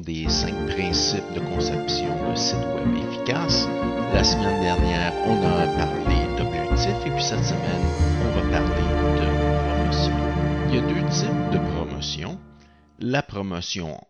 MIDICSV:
0, 0, Header, 1, 12, 480
1, 0, Start_track
1, 0, Key_signature, -1, "minor"
1, 0, Tempo, 643087
1, 196, Time_signature, 6, 3, 24, 8
1, 10178, End_track
2, 0, Start_track
2, 0, Title_t, "Violin section"
2, 0, Program_c, 0, 48
2, 181, Note_on_c, 0, 79, 44
2, 882, Note_off_c, 0, 79, 0
2, 923, Note_on_c, 0, 77, 40
2, 1630, Note_off_c, 0, 77, 0
2, 1637, Note_on_c, 0, 73, 45
2, 2348, Note_off_c, 0, 73, 0
2, 2357, Note_on_c, 0, 73, 65
2, 3069, Note_off_c, 0, 73, 0
2, 3083, Note_on_c, 0, 81, 69
2, 3803, Note_on_c, 0, 79, 76
2, 3806, Note_off_c, 0, 81, 0
2, 4512, Note_off_c, 0, 79, 0
2, 4521, Note_on_c, 0, 77, 57
2, 5700, Note_off_c, 0, 77, 0
2, 5958, Note_on_c, 0, 74, 57
2, 8702, Note_off_c, 0, 74, 0
2, 10178, End_track
3, 0, Start_track
3, 0, Title_t, "Violin section"
3, 0, Program_c, 1, 48
3, 189, Note_on_c, 1, 79, 47
3, 887, Note_off_c, 1, 79, 0
3, 922, Note_on_c, 1, 77, 39
3, 1639, Note_on_c, 1, 73, 48
3, 1644, Note_off_c, 1, 77, 0
3, 2349, Note_off_c, 1, 73, 0
3, 2370, Note_on_c, 1, 73, 59
3, 3075, Note_off_c, 1, 73, 0
3, 3084, Note_on_c, 1, 81, 75
3, 3806, Note_off_c, 1, 81, 0
3, 3809, Note_on_c, 1, 79, 75
3, 4529, Note_off_c, 1, 79, 0
3, 4530, Note_on_c, 1, 77, 57
3, 5705, Note_off_c, 1, 77, 0
3, 5961, Note_on_c, 1, 74, 59
3, 8705, Note_off_c, 1, 74, 0
3, 10178, End_track
4, 0, Start_track
4, 0, Title_t, "Pipe organ"
4, 0, Program_c, 2, 19
4, 189, Note_on_c, 2, 77, 35
4, 190, Note_on_c, 2, 62, 35
4, 192, Note_on_c, 2, 65, 35
4, 195, Note_on_c, 2, 69, 33
4, 1610, Note_off_c, 2, 62, 0
4, 1613, Note_off_c, 2, 69, 0
4, 1639, Note_on_c, 2, 58, 39
4, 1647, Note_on_c, 2, 70, 43
4, 3072, Note_on_c, 2, 62, 58
4, 3081, Note_on_c, 2, 69, 56
4, 3085, Note_off_c, 2, 58, 0
4, 3089, Note_off_c, 2, 70, 0
4, 4495, Note_off_c, 2, 77, 0
4, 4497, Note_off_c, 2, 65, 0
4, 4513, Note_on_c, 2, 65, 47
4, 4516, Note_on_c, 2, 77, 44
4, 4517, Note_on_c, 2, 61, 49
4, 4518, Note_on_c, 2, 70, 44
4, 4521, Note_off_c, 2, 62, 0
4, 4526, Note_off_c, 2, 69, 0
4, 5930, Note_off_c, 2, 65, 0
4, 5931, Note_off_c, 2, 77, 0
4, 5954, Note_on_c, 2, 62, 63
4, 5959, Note_on_c, 2, 65, 57
4, 5959, Note_on_c, 2, 69, 65
4, 5961, Note_on_c, 2, 77, 61
4, 5962, Note_off_c, 2, 61, 0
4, 5962, Note_off_c, 2, 70, 0
4, 8698, Note_off_c, 2, 62, 0
4, 8703, Note_off_c, 2, 65, 0
4, 8703, Note_off_c, 2, 69, 0
4, 8705, Note_off_c, 2, 77, 0
4, 10178, End_track
5, 0, Start_track
5, 0, Title_t, "French horn section"
5, 0, Program_c, 3, 60
5, 187, Note_on_c, 3, 67, 54
5, 885, Note_off_c, 3, 67, 0
5, 902, Note_on_c, 3, 65, 46
5, 1634, Note_off_c, 3, 65, 0
5, 1637, Note_on_c, 3, 61, 54
5, 2348, Note_off_c, 3, 61, 0
5, 2362, Note_on_c, 3, 61, 61
5, 3064, Note_on_c, 3, 69, 78
5, 3071, Note_off_c, 3, 61, 0
5, 3796, Note_off_c, 3, 69, 0
5, 3801, Note_on_c, 3, 67, 82
5, 4511, Note_off_c, 3, 67, 0
5, 4512, Note_on_c, 3, 65, 61
5, 5696, Note_off_c, 3, 65, 0
5, 5964, Note_on_c, 3, 62, 66
5, 8708, Note_off_c, 3, 62, 0
5, 10178, End_track
6, 0, Start_track
6, 0, Title_t, "Viola section"
6, 0, Program_c, 4, 48
6, 187, Note_on_c, 4, 57, 44
6, 188, Note_on_c, 4, 53, 39
6, 300, Note_off_c, 4, 53, 0
6, 304, Note_off_c, 4, 57, 0
6, 309, Note_on_c, 4, 53, 25
6, 316, Note_on_c, 4, 57, 25
6, 359, Note_off_c, 4, 53, 0
6, 364, Note_off_c, 4, 57, 0
6, 431, Note_on_c, 4, 53, 26
6, 433, Note_on_c, 4, 57, 25
6, 481, Note_off_c, 4, 53, 0
6, 483, Note_off_c, 4, 57, 0
6, 678, Note_on_c, 4, 53, 36
6, 679, Note_on_c, 4, 57, 37
6, 791, Note_off_c, 4, 53, 0
6, 791, Note_off_c, 4, 57, 0
6, 800, Note_on_c, 4, 57, 29
6, 802, Note_on_c, 4, 53, 30
6, 848, Note_off_c, 4, 57, 0
6, 849, Note_off_c, 4, 53, 0
6, 1043, Note_on_c, 4, 53, 34
6, 1043, Note_on_c, 4, 57, 37
6, 1091, Note_off_c, 4, 53, 0
6, 1091, Note_off_c, 4, 57, 0
6, 1166, Note_on_c, 4, 57, 43
6, 1167, Note_on_c, 4, 53, 38
6, 1276, Note_off_c, 4, 57, 0
6, 1277, Note_off_c, 4, 53, 0
6, 1286, Note_on_c, 4, 53, 32
6, 1289, Note_on_c, 4, 57, 34
6, 1333, Note_off_c, 4, 53, 0
6, 1336, Note_off_c, 4, 57, 0
6, 1409, Note_on_c, 4, 53, 33
6, 1410, Note_on_c, 4, 57, 38
6, 1456, Note_off_c, 4, 53, 0
6, 1457, Note_off_c, 4, 57, 0
6, 1529, Note_on_c, 4, 53, 33
6, 1529, Note_on_c, 4, 57, 37
6, 1576, Note_off_c, 4, 53, 0
6, 1576, Note_off_c, 4, 57, 0
6, 1654, Note_on_c, 4, 58, 49
6, 1655, Note_on_c, 4, 53, 46
6, 1755, Note_off_c, 4, 53, 0
6, 1757, Note_off_c, 4, 58, 0
6, 1764, Note_on_c, 4, 53, 28
6, 1766, Note_on_c, 4, 58, 35
6, 1812, Note_off_c, 4, 53, 0
6, 1814, Note_off_c, 4, 58, 0
6, 1883, Note_on_c, 4, 53, 30
6, 1888, Note_on_c, 4, 58, 35
6, 1932, Note_off_c, 4, 53, 0
6, 1935, Note_off_c, 4, 58, 0
6, 2124, Note_on_c, 4, 58, 54
6, 2126, Note_on_c, 4, 53, 48
6, 2236, Note_off_c, 4, 58, 0
6, 2238, Note_off_c, 4, 53, 0
6, 2244, Note_on_c, 4, 58, 30
6, 2247, Note_on_c, 4, 53, 36
6, 2292, Note_off_c, 4, 58, 0
6, 2294, Note_off_c, 4, 53, 0
6, 2483, Note_on_c, 4, 53, 49
6, 2485, Note_on_c, 4, 58, 45
6, 2531, Note_off_c, 4, 53, 0
6, 2533, Note_off_c, 4, 58, 0
6, 2604, Note_on_c, 4, 58, 57
6, 2605, Note_on_c, 4, 53, 49
6, 2713, Note_off_c, 4, 58, 0
6, 2714, Note_off_c, 4, 53, 0
6, 2722, Note_on_c, 4, 58, 50
6, 2723, Note_on_c, 4, 53, 50
6, 2771, Note_off_c, 4, 58, 0
6, 2772, Note_off_c, 4, 53, 0
6, 2847, Note_on_c, 4, 58, 52
6, 2848, Note_on_c, 4, 53, 50
6, 2895, Note_off_c, 4, 58, 0
6, 2896, Note_off_c, 4, 53, 0
6, 2963, Note_on_c, 4, 53, 49
6, 2966, Note_on_c, 4, 58, 56
6, 3012, Note_off_c, 4, 53, 0
6, 3014, Note_off_c, 4, 58, 0
6, 3089, Note_on_c, 4, 57, 71
6, 3092, Note_on_c, 4, 53, 61
6, 3200, Note_off_c, 4, 57, 0
6, 3202, Note_off_c, 4, 53, 0
6, 3210, Note_on_c, 4, 57, 47
6, 3212, Note_on_c, 4, 53, 38
6, 3258, Note_off_c, 4, 57, 0
6, 3259, Note_off_c, 4, 53, 0
6, 3328, Note_on_c, 4, 57, 44
6, 3331, Note_on_c, 4, 53, 44
6, 3376, Note_off_c, 4, 57, 0
6, 3379, Note_off_c, 4, 53, 0
6, 3566, Note_on_c, 4, 57, 65
6, 3567, Note_on_c, 4, 53, 63
6, 3667, Note_off_c, 4, 57, 0
6, 3670, Note_off_c, 4, 53, 0
6, 3676, Note_on_c, 4, 57, 45
6, 3678, Note_on_c, 4, 53, 43
6, 3726, Note_off_c, 4, 57, 0
6, 3728, Note_off_c, 4, 53, 0
6, 3927, Note_on_c, 4, 53, 49
6, 3928, Note_on_c, 4, 57, 58
6, 3976, Note_off_c, 4, 53, 0
6, 3976, Note_off_c, 4, 57, 0
6, 4049, Note_on_c, 4, 53, 56
6, 4051, Note_on_c, 4, 57, 58
6, 4150, Note_off_c, 4, 53, 0
6, 4154, Note_off_c, 4, 57, 0
6, 4159, Note_on_c, 4, 53, 47
6, 4163, Note_on_c, 4, 57, 49
6, 4209, Note_off_c, 4, 53, 0
6, 4212, Note_off_c, 4, 57, 0
6, 4281, Note_on_c, 4, 57, 50
6, 4285, Note_on_c, 4, 53, 48
6, 4331, Note_off_c, 4, 57, 0
6, 4334, Note_off_c, 4, 53, 0
6, 4402, Note_on_c, 4, 53, 44
6, 4402, Note_on_c, 4, 57, 51
6, 4451, Note_off_c, 4, 53, 0
6, 4451, Note_off_c, 4, 57, 0
6, 4514, Note_on_c, 4, 61, 61
6, 4517, Note_on_c, 4, 53, 54
6, 4628, Note_off_c, 4, 61, 0
6, 4632, Note_off_c, 4, 53, 0
6, 4637, Note_on_c, 4, 61, 35
6, 4641, Note_on_c, 4, 53, 36
6, 4688, Note_off_c, 4, 61, 0
6, 4691, Note_off_c, 4, 53, 0
6, 4760, Note_on_c, 4, 53, 35
6, 4763, Note_on_c, 4, 61, 33
6, 4810, Note_off_c, 4, 53, 0
6, 4812, Note_off_c, 4, 61, 0
6, 5002, Note_on_c, 4, 53, 51
6, 5004, Note_on_c, 4, 61, 44
6, 5116, Note_off_c, 4, 61, 0
6, 5117, Note_off_c, 4, 53, 0
6, 5125, Note_on_c, 4, 53, 31
6, 5125, Note_on_c, 4, 61, 32
6, 5174, Note_off_c, 4, 53, 0
6, 5174, Note_off_c, 4, 61, 0
6, 5359, Note_on_c, 4, 53, 38
6, 5362, Note_on_c, 4, 61, 35
6, 5409, Note_off_c, 4, 53, 0
6, 5411, Note_off_c, 4, 61, 0
6, 5474, Note_on_c, 4, 61, 42
6, 5475, Note_on_c, 4, 53, 49
6, 5591, Note_off_c, 4, 53, 0
6, 5592, Note_off_c, 4, 61, 0
6, 5600, Note_on_c, 4, 53, 32
6, 5600, Note_on_c, 4, 61, 36
6, 5650, Note_off_c, 4, 53, 0
6, 5650, Note_off_c, 4, 61, 0
6, 5715, Note_on_c, 4, 61, 38
6, 5718, Note_on_c, 4, 53, 36
6, 5766, Note_off_c, 4, 61, 0
6, 5768, Note_off_c, 4, 53, 0
6, 5838, Note_on_c, 4, 61, 35
6, 5842, Note_on_c, 4, 53, 35
6, 5888, Note_off_c, 4, 61, 0
6, 5891, Note_off_c, 4, 53, 0
6, 5970, Note_on_c, 4, 65, 62
6, 5972, Note_on_c, 4, 69, 62
6, 8714, Note_off_c, 4, 65, 0
6, 8716, Note_off_c, 4, 69, 0
6, 10178, End_track
7, 0, Start_track
7, 0, Title_t, "Cello section"
7, 0, Program_c, 5, 48
7, 193, Note_on_c, 5, 50, 40
7, 242, Note_off_c, 5, 50, 0
7, 310, Note_on_c, 5, 50, 30
7, 359, Note_off_c, 5, 50, 0
7, 425, Note_on_c, 5, 50, 27
7, 476, Note_off_c, 5, 50, 0
7, 669, Note_on_c, 5, 50, 43
7, 719, Note_off_c, 5, 50, 0
7, 792, Note_on_c, 5, 50, 28
7, 841, Note_off_c, 5, 50, 0
7, 1036, Note_on_c, 5, 50, 32
7, 1085, Note_off_c, 5, 50, 0
7, 1155, Note_on_c, 5, 50, 44
7, 1205, Note_off_c, 5, 50, 0
7, 1279, Note_on_c, 5, 50, 31
7, 1328, Note_off_c, 5, 50, 0
7, 1397, Note_on_c, 5, 50, 38
7, 1446, Note_off_c, 5, 50, 0
7, 1518, Note_on_c, 5, 50, 34
7, 1567, Note_off_c, 5, 50, 0
7, 1641, Note_on_c, 5, 46, 51
7, 1690, Note_off_c, 5, 46, 0
7, 1763, Note_on_c, 5, 46, 36
7, 1812, Note_off_c, 5, 46, 0
7, 1890, Note_on_c, 5, 46, 34
7, 1937, Note_off_c, 5, 46, 0
7, 2128, Note_on_c, 5, 46, 57
7, 2176, Note_off_c, 5, 46, 0
7, 2245, Note_on_c, 5, 46, 43
7, 2293, Note_off_c, 5, 46, 0
7, 2487, Note_on_c, 5, 46, 37
7, 2535, Note_off_c, 5, 46, 0
7, 2607, Note_on_c, 5, 46, 59
7, 2655, Note_off_c, 5, 46, 0
7, 2730, Note_on_c, 5, 46, 51
7, 2778, Note_off_c, 5, 46, 0
7, 2847, Note_on_c, 5, 46, 44
7, 2895, Note_off_c, 5, 46, 0
7, 2972, Note_on_c, 5, 46, 46
7, 3019, Note_off_c, 5, 46, 0
7, 3088, Note_on_c, 5, 50, 74
7, 3136, Note_off_c, 5, 50, 0
7, 3208, Note_on_c, 5, 50, 50
7, 3256, Note_off_c, 5, 50, 0
7, 3329, Note_on_c, 5, 50, 46
7, 3377, Note_off_c, 5, 50, 0
7, 3564, Note_on_c, 5, 50, 73
7, 3613, Note_off_c, 5, 50, 0
7, 3691, Note_on_c, 5, 50, 53
7, 3738, Note_off_c, 5, 50, 0
7, 3930, Note_on_c, 5, 50, 52
7, 3978, Note_off_c, 5, 50, 0
7, 4052, Note_on_c, 5, 50, 69
7, 4100, Note_off_c, 5, 50, 0
7, 4174, Note_on_c, 5, 50, 49
7, 4221, Note_off_c, 5, 50, 0
7, 4296, Note_on_c, 5, 50, 50
7, 4343, Note_off_c, 5, 50, 0
7, 4422, Note_on_c, 5, 50, 48
7, 4467, Note_off_c, 5, 50, 0
7, 4538, Note_on_c, 5, 46, 61
7, 4584, Note_off_c, 5, 46, 0
7, 4655, Note_on_c, 5, 46, 41
7, 4702, Note_off_c, 5, 46, 0
7, 4781, Note_on_c, 5, 46, 35
7, 4826, Note_off_c, 5, 46, 0
7, 5011, Note_on_c, 5, 46, 55
7, 5059, Note_off_c, 5, 46, 0
7, 5133, Note_on_c, 5, 46, 35
7, 5180, Note_off_c, 5, 46, 0
7, 5247, Note_on_c, 5, 49, 47
7, 5471, Note_off_c, 5, 49, 0
7, 5488, Note_on_c, 5, 50, 44
7, 5723, Note_off_c, 5, 50, 0
7, 5727, Note_on_c, 5, 49, 46
7, 5966, Note_on_c, 5, 50, 66
7, 5967, Note_off_c, 5, 49, 0
7, 8710, Note_off_c, 5, 50, 0
7, 10178, End_track
8, 0, Start_track
8, 0, Title_t, "Timpani"
8, 0, Program_c, 6, 47
8, 3087, Note_on_c, 6, 50, 52
8, 3778, Note_off_c, 6, 50, 0
8, 5964, Note_on_c, 6, 50, 70
8, 6019, Note_off_c, 6, 50, 0
8, 6019, Note_on_c, 6, 50, 54
8, 6073, Note_off_c, 6, 50, 0
8, 6073, Note_on_c, 6, 50, 59
8, 6128, Note_off_c, 6, 50, 0
8, 6128, Note_on_c, 6, 50, 63
8, 6183, Note_off_c, 6, 50, 0
8, 6185, Note_on_c, 6, 50, 67
8, 6239, Note_off_c, 6, 50, 0
8, 6239, Note_on_c, 6, 50, 60
8, 6294, Note_off_c, 6, 50, 0
8, 6294, Note_on_c, 6, 50, 63
8, 6347, Note_off_c, 6, 50, 0
8, 6347, Note_on_c, 6, 50, 60
8, 6403, Note_off_c, 6, 50, 0
8, 6405, Note_on_c, 6, 50, 66
8, 6456, Note_off_c, 6, 50, 0
8, 6456, Note_on_c, 6, 50, 62
8, 6512, Note_off_c, 6, 50, 0
8, 6513, Note_on_c, 6, 50, 59
8, 6569, Note_off_c, 6, 50, 0
8, 6571, Note_on_c, 6, 50, 63
8, 6625, Note_off_c, 6, 50, 0
8, 6625, Note_on_c, 6, 50, 61
8, 6681, Note_off_c, 6, 50, 0
8, 6682, Note_on_c, 6, 50, 64
8, 6732, Note_off_c, 6, 50, 0
8, 6732, Note_on_c, 6, 50, 66
8, 6787, Note_off_c, 6, 50, 0
8, 6787, Note_on_c, 6, 50, 70
8, 6843, Note_off_c, 6, 50, 0
8, 6846, Note_on_c, 6, 50, 66
8, 6901, Note_off_c, 6, 50, 0
8, 6901, Note_on_c, 6, 50, 57
8, 6953, Note_off_c, 6, 50, 0
8, 6953, Note_on_c, 6, 50, 67
8, 7007, Note_off_c, 6, 50, 0
8, 7007, Note_on_c, 6, 50, 61
8, 7062, Note_off_c, 6, 50, 0
8, 7065, Note_on_c, 6, 50, 69
8, 7121, Note_off_c, 6, 50, 0
8, 7121, Note_on_c, 6, 50, 66
8, 7177, Note_off_c, 6, 50, 0
8, 7180, Note_on_c, 6, 50, 70
8, 7235, Note_off_c, 6, 50, 0
8, 7237, Note_on_c, 6, 50, 62
8, 7292, Note_off_c, 6, 50, 0
8, 7292, Note_on_c, 6, 50, 73
8, 7348, Note_off_c, 6, 50, 0
8, 7349, Note_on_c, 6, 50, 58
8, 7402, Note_off_c, 6, 50, 0
8, 7402, Note_on_c, 6, 50, 62
8, 7458, Note_off_c, 6, 50, 0
8, 7459, Note_on_c, 6, 50, 64
8, 7512, Note_off_c, 6, 50, 0
8, 7512, Note_on_c, 6, 50, 66
8, 7566, Note_off_c, 6, 50, 0
8, 7566, Note_on_c, 6, 50, 61
8, 7620, Note_off_c, 6, 50, 0
8, 7620, Note_on_c, 6, 50, 67
8, 7673, Note_off_c, 6, 50, 0
8, 7673, Note_on_c, 6, 50, 61
8, 7729, Note_off_c, 6, 50, 0
8, 7729, Note_on_c, 6, 50, 67
8, 7781, Note_off_c, 6, 50, 0
8, 7781, Note_on_c, 6, 50, 59
8, 7836, Note_off_c, 6, 50, 0
8, 7840, Note_on_c, 6, 50, 67
8, 7893, Note_off_c, 6, 50, 0
8, 7893, Note_on_c, 6, 50, 63
8, 7947, Note_off_c, 6, 50, 0
8, 7947, Note_on_c, 6, 50, 67
8, 8003, Note_off_c, 6, 50, 0
8, 8003, Note_on_c, 6, 50, 58
8, 8053, Note_off_c, 6, 50, 0
8, 8053, Note_on_c, 6, 50, 67
8, 8109, Note_off_c, 6, 50, 0
8, 8109, Note_on_c, 6, 50, 58
8, 8164, Note_off_c, 6, 50, 0
8, 8164, Note_on_c, 6, 50, 67
8, 8219, Note_off_c, 6, 50, 0
8, 8220, Note_on_c, 6, 50, 58
8, 8275, Note_off_c, 6, 50, 0
8, 8276, Note_on_c, 6, 50, 64
8, 8332, Note_off_c, 6, 50, 0
8, 8335, Note_on_c, 6, 50, 64
8, 8389, Note_off_c, 6, 50, 0
8, 8389, Note_on_c, 6, 50, 68
8, 8445, Note_off_c, 6, 50, 0
8, 8449, Note_on_c, 6, 50, 60
8, 8501, Note_off_c, 6, 50, 0
8, 8501, Note_on_c, 6, 50, 66
8, 8556, Note_off_c, 6, 50, 0
8, 8556, Note_on_c, 6, 50, 58
8, 8612, Note_off_c, 6, 50, 0
8, 8617, Note_on_c, 6, 50, 69
8, 8673, Note_off_c, 6, 50, 0
8, 8677, Note_on_c, 6, 50, 60
8, 8733, Note_off_c, 6, 50, 0
8, 10178, End_track
9, 0, Start_track
9, 0, Title_t, "Double bass section"
9, 0, Program_c, 7, 48
9, 190, Note_on_c, 7, 38, 43
9, 240, Note_off_c, 7, 38, 0
9, 436, Note_on_c, 7, 38, 29
9, 485, Note_off_c, 7, 38, 0
9, 680, Note_on_c, 7, 38, 44
9, 728, Note_off_c, 7, 38, 0
9, 1163, Note_on_c, 7, 38, 50
9, 1211, Note_off_c, 7, 38, 0
9, 1398, Note_on_c, 7, 38, 30
9, 1447, Note_off_c, 7, 38, 0
9, 1634, Note_on_c, 7, 34, 52
9, 1684, Note_off_c, 7, 34, 0
9, 1885, Note_on_c, 7, 34, 34
9, 1933, Note_off_c, 7, 34, 0
9, 2119, Note_on_c, 7, 34, 56
9, 2168, Note_off_c, 7, 34, 0
9, 2602, Note_on_c, 7, 34, 62
9, 2651, Note_off_c, 7, 34, 0
9, 2844, Note_on_c, 7, 34, 48
9, 2893, Note_off_c, 7, 34, 0
9, 3088, Note_on_c, 7, 38, 71
9, 3136, Note_off_c, 7, 38, 0
9, 3329, Note_on_c, 7, 38, 52
9, 3377, Note_off_c, 7, 38, 0
9, 3564, Note_on_c, 7, 38, 73
9, 3613, Note_off_c, 7, 38, 0
9, 4050, Note_on_c, 7, 38, 69
9, 4098, Note_off_c, 7, 38, 0
9, 4289, Note_on_c, 7, 38, 47
9, 4337, Note_off_c, 7, 38, 0
9, 4529, Note_on_c, 7, 34, 58
9, 4577, Note_off_c, 7, 34, 0
9, 4768, Note_on_c, 7, 34, 35
9, 4816, Note_off_c, 7, 34, 0
9, 5008, Note_on_c, 7, 34, 53
9, 5057, Note_off_c, 7, 34, 0
9, 5487, Note_on_c, 7, 34, 55
9, 5535, Note_off_c, 7, 34, 0
9, 5727, Note_on_c, 7, 34, 37
9, 5775, Note_off_c, 7, 34, 0
9, 5965, Note_on_c, 7, 38, 66
9, 8709, Note_off_c, 7, 38, 0
9, 10178, End_track
10, 0, Start_track
10, 0, Title_t, "Cymbal swell"
10, 0, Program_c, 8, 119
10, 4525, Note_on_c, 8, 60, 50
10, 5966, Note_off_c, 8, 60, 0
10, 10178, End_track
11, 0, Start_track
11, 0, Title_t, "Sub drop"
11, 0, Program_c, 10, 103
11, 5964, Note_on_c, 10, 60, 68
11, 7403, Note_off_c, 10, 60, 0
11, 10178, End_track
12, 0, Start_track
12, 0, Title_t, "Taiko and cinematic ensemble drums"
12, 191, Note_on_c, 9, 41, 43
12, 266, Note_off_c, 9, 41, 0
12, 3088, Note_on_c, 9, 41, 84
12, 3162, Note_off_c, 9, 41, 0
12, 3569, Note_on_c, 9, 41, 67
12, 3644, Note_off_c, 9, 41, 0
12, 4527, Note_on_c, 9, 41, 76
12, 4602, Note_off_c, 9, 41, 0
12, 5008, Note_on_c, 9, 41, 62
12, 5083, Note_off_c, 9, 41, 0
12, 5605, Note_on_c, 9, 48, 70
12, 5679, Note_off_c, 9, 48, 0
12, 5724, Note_on_c, 9, 48, 82
12, 5798, Note_off_c, 9, 48, 0
12, 5845, Note_on_c, 9, 43, 80
12, 5920, Note_off_c, 9, 43, 0
12, 5967, Note_on_c, 9, 43, 77
12, 6041, Note_off_c, 9, 43, 0
12, 10178, End_track
0, 0, End_of_file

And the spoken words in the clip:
des cinq principes de conception de sites web efficaces la semaine dernière, on a parlé d'objectifs et puis cette semaine, on va parler de promotion. Il y a deux types de promotion, la promotion